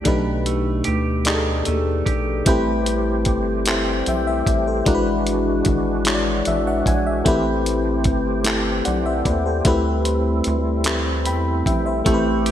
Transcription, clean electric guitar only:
Already playing: D3 A3 C4 G4
0.04 B2
0.46 A3
0.85 G4
1.26 D#4
1.66 A3
2.06 G4
12.06 A3
12.46 G4

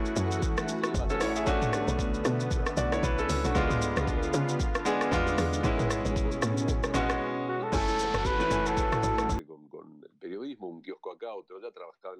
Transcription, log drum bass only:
Already playing: A1
0.16 F#2
0.94 F#1
1.21 A1
1.47 B1
1.88 B1
2.25 B2
2.77 B1
3.03 B1
3.29 C#2
3.45 B1
3.56 C#2
3.97 C#2
4.34 C#3
5.12 E2
5.38 E2
5.64 A1
6.05 A1
6.42 A2
6.95 A1
7.73 F#1
8.14 F#1
8.51 F#1
9.04 A1
9.29 F#1

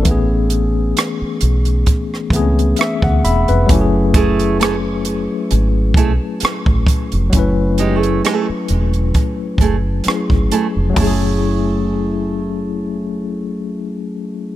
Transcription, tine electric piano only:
0.02 E3 A3
0.07 B3 C#4
0.11 G#4
2.32 E3 A3 B3 C4
2.36 G#4
2.42 C#4
2.79 E5
3.04 F#5
3.25 E5 B5
3.49 B4
3.66 F#3 A3
3.70 C#4 E4
3.75 G4
3.81 G#4
7.30 F#3 A3
7.34 C#4 E4
7.39 B4
10.05 F#3 A3 C#4 E4
10.09 G#4
10.89 F#3
10.94 A3
10.98 C#4
11.03 E4
11.07 G#4

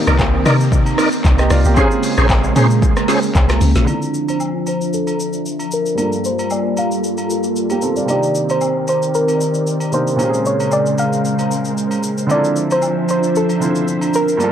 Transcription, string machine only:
Already playing: D#3 A#3 C4
1.77 C#3 G#3 A#3
3.88 F3 D4 C5 E5
5.98 G3 A#3 F4 A4
8.09 D#3 C4 A#4 D5
10.19 C#3 G#3 A#4 C5
12.30 F3 D4 C5 E5
14.41 G3 A#3 F4 A4

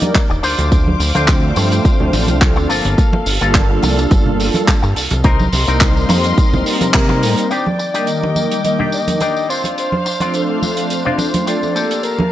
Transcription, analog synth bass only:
0.30 D#1
0.43 D2
0.58 D2
1.00 D2
1.15 D2
1.57 G2
2.00 D2
2.13 A1
2.28 C2
2.57 D2
2.70 G1
2.85 G1
3.26 G1
3.42 G1
3.83 C2
4.11 G1
4.83 G2
4.96 C2
5.11 C2
5.53 C2
5.68 C2
6.10 F2
6.53 C2
6.81 C3
6.94 C3
7.23 A2

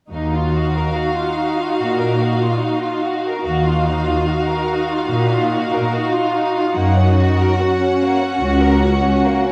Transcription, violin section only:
0.13 D#4 F5
0.34 F4
0.53 F#4
0.74 A#4
0.94 F#4
1.14 F4
1.36 D#4
1.56 F4
1.76 F#4
1.99 A#4
2.20 F#4
2.40 F4
2.61 D#4
2.81 F4
3.03 F#4
3.24 A#4
3.44 F#4 F5
3.65 F4
3.87 D#4
4.05 F4
4.27 F#4
4.49 A#4
4.68 F#4
4.88 F4
5.10 D#4
5.30 F4
5.52 F#4
5.72 A#4
5.93 F#4
6.12 F4
6.34 D#4
6.56 F4
6.76 A#3 F#5
6.96 C#4
7.17 F#4
7.38 A#4
7.58 F#4
7.79 C#4
8.01 A#3
8.20 C#4
8.41 F#4
8.61 A#4
8.82 F#4
9.02 C#4
9.23 A#3
9.43 C#4

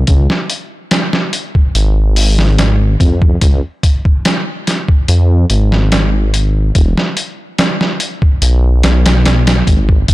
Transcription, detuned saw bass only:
0.08 C#2
1.75 G#1
3.00 F2
3.42 C#2
5.08 F2
5.50 G#1
6.75 E1
8.42 B1
9.67 G#1
10.09 E1

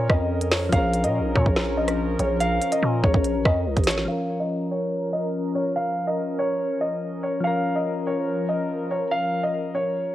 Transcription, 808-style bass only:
0.10 F2
0.73 A#1
1.04 A#2
1.20 A#1
1.36 A#2
1.46 A#1
2.19 A#1
2.82 A#2
3.03 A#1
3.14 A#1
3.35 A1
3.45 F2
3.66 C2
3.77 A1

